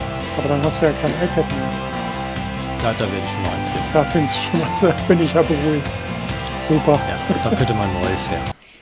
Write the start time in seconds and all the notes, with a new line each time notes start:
Already playing: C2 C3 E4 G4 C5 E5
0.00 C3 G3 C4 C5
0.08 G4 C5
0.14 G4 C5
0.20 F1 C3 G3 C4 G4, crash
0.24 C5
0.30 G4 C5
0.38 C3 G4 C5 E5
0.42 G3 G4 C5
0.52 G4 C5
0.60 C2 C3 G3 C4 G4 C5, kick, crash
0.64 E4 G4 C5
0.69 C5
0.75 G4 C5
0.82 C2 C3 G3 G4 C5 D5
0.90 G4 C5
0.99 G4 C5
1.05 C2 C3 G3 C4 E4 G4 C5, snare, crash
1.14 G4 C5
1.22 G4 C5
1.26 C2 C3 G3 G4 C5
1.38 G4 C5
1.45 G4 C5
1.50 C2 C3 G3 G4 C5, kick, crash
1.60 G4 C5
1.68 C3 E4 G4 C5
1.73 C3 G3 C4 C5
1.77 G4
1.84 G4 C5
1.90 A#1 C3 G3 G4 C5, crash
1.95 C4 C5
2.02 G4 C5
2.09 G4 C5
2.14 C2 C3 G3 G4
2.22 G4 C5
2.29 G4 C5
2.35 C2 C3 G3 C4 E4 G4 C5, kick, crash
2.40 G4 C5
2.48 G4 C5
2.56 C2 C3 G3 G4 C5
2.63 G4 C5
2.71 G4 C5
2.78 G1 G2 D3 G3 B3 D4 G4 B4, kick, crash
2.87 D4 G4
2.95 D4 G4
3.01 G1 G2 D3 D4 G4 D5
3.09 D4 G4
3.18 D4 G4
3.23 G1 G2 D3 D4 G4 A5, crash
3.33 D4 G4
3.40 D4 G4
3.44 G1 G2 D3 G3 B3 D4 G5, kick
3.49 G4
3.55 D4 G4
3.63 C2 G2 D4 G4, crash
3.69 D3 G3 D4 G4
3.79 D4 G4
3.86 G2 D4 G4
3.90 D3 G4 F5
3.94 D4
4.02 D4 G4
4.09 G1 G2 D3 G3 B3 D4 G4, kick, crash
4.13 D4 G4 G5
4.24 D4 G4
4.32 G1 G2 D3 D4 G4 A5
4.40 D4 G4
4.47 D4 G4
4.53 F1 F2 C3 F3 A3 C4 F4, snare, crash
4.62 C4 F4
4.69 C4 F4
4.77 F1 F2 C3 C4 F4 F5
4.84 C4 F4
4.93 C4 F4
4.98 F2 C3 C4 F4 E5, kick, crash
5.07 C4 F4
5.15 C4 F4
5.19 F2 C3 F3 A3 C4 D5
5.24 F4
5.30 C4 F4
5.37 C4 F4
5.42 D1 F2 C3 F3 C4 F4, crash
5.53 C4 F4
5.61 C4 F4 C5
5.65 F1 F2 C3 C4 F4
5.76 C4 F4
5.83 F1 F2 C3 F3 A3 C4 F4, kick, crash
5.90 C4 F4
5.98 C4 F4
6.06 A#1 F2 C3 C4 F4
6.13 C4 F4
6.21 C4 F4
6.27 C2 C3 G3 C4 E4 G4 C5, kick, crash
6.32 C5
6.38 G4 C5
6.45 G4 C5
6.51 C2 C3 G3 G4 C5 D5
6.61 G4 C5
6.69 C3 G4 C5, crash
6.73 C2 G3 G4 A5
6.78 C5
6.83 G4 C5
6.91 C2 C3 G3 E4 G4 C5, kick
6.95 C3 G3 C4 G5
7.00 G4 C5
7.08 G4 C5
7.15 F1 C3 G3 C4 G4 C5, crash
7.23 G4 C5
7.31 G4 C5
7.38 C3 G3 G4 C5 F5
7.46 G4 C5
7.55 C3 G4 C5
7.59 C2 C3 G3 C4 E4 G4 C5, kick, crash
7.64 C5 G5
7.70 G4 C5
7.78 C3 G3 G4 C5
7.82 C2 G4 C5 A5
7.94 G4 C5
8.01 C2 C3 G3 C4 E4 G4 C5, snare, crash
8.09 G4 C5
8.18 G4 C5
8.24 C2 C3 G3 G4 C5 G5
8.33 G4 C5
8.41 G4 C5
8.46 C2 C3 G3 G4 C5 E5, kick, crash